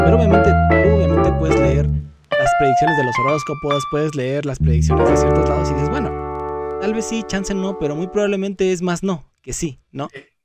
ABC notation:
X:1
M:4/4
L:1/16
Q:"Swing" 1/4=133
K:D
V:1 name="Lead electric guitar"
e2 =f4 e2 c6 A2 | z6 d2 =f4 a2 =c'2 | d'4 d'4 z8 | z16 |
z16 |]
V:2 name="Upright piano"
z2 [CEA] z3 [CEA] z3 [EA] [CEG] z2 [EG] [CEA] | z16 | z12 z2 [=FG] [_DF_B] | [DFA]16- |
[DFA]16 |]
V:3 name="Fingered electric bass" clef=bass
E,,4 E,,4 E,,4 C,,4 | D,,4 z12 | z12 _E,,4 | D,,16- |
D,,16 |]